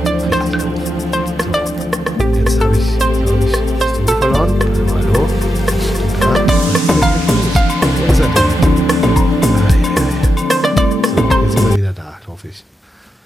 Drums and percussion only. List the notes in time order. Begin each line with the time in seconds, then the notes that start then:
0.05 shaker
0.19 shaker
0.32 cross-stick, shaker
0.46 shaker
0.59 shaker
0.86 shaker
1.00 shaker
1.13 shaker
1.27 shaker
1.39 cross-stick, shaker
1.53 shaker
1.66 shaker
1.80 shaker
1.93 cross-stick, shaker
2.06 cross-stick, shaker
2.20 shaker
2.34 shaker
2.46 cross-stick, shaker
2.60 shaker
2.74 shaker
3.00 shaker
3.14 shaker
3.27 shaker
3.41 shaker
3.54 cross-stick, shaker
3.67 shaker
3.80 shaker
3.94 shaker
4.07 shaker
4.21 shaker
4.34 shaker
4.48 shaker
4.61 cross-stick, shaker
4.74 shaker
4.88 shaker
5.01 shaker
5.14 cross-stick, shaker
5.28 shaker
5.41 shaker
5.55 shaker
5.68 cross-stick, shaker
5.82 shaker
5.95 shaker
6.09 shaker
6.21 cross-stick, shaker
6.35 cross-stick, shaker
6.48 kick, high agogo, shaker
6.62 shaker
6.75 cross-stick, open hi-hat, shaker
6.89 high agogo, shaker
7.02 kick, low woodblock, shaker
7.28 open hi-hat, high agogo, shaker
7.42 shaker
7.55 kick, shaker
7.70 high agogo, shaker
7.82 cross-stick, open hi-hat, shaker
7.96 shaker
8.09 kick, shaker
8.23 high agogo, shaker
8.36 open hi-hat, shaker
8.50 shaker
8.63 kick, high agogo, shaker
8.76 shaker
8.89 cross-stick, open hi-hat, shaker
9.03 high agogo, shaker
9.16 kick, low woodblock, shaker
9.42 open hi-hat, high agogo, shaker
9.57 shaker
9.70 kick, shaker
9.84 high agogo, shaker
9.97 cross-stick, open hi-hat, shaker
10.11 shaker
10.23 kick, shaker
10.37 high agogo, shaker
10.50 cross-stick, open hi-hat, shaker
10.64 cross-stick, shaker
10.77 kick, high agogo, shaker
10.91 shaker
11.04 cross-stick, open hi-hat, shaker
11.17 high agogo, shaker
11.30 kick, low woodblock, shaker
11.56 open hi-hat, high agogo, shaker
11.71 shaker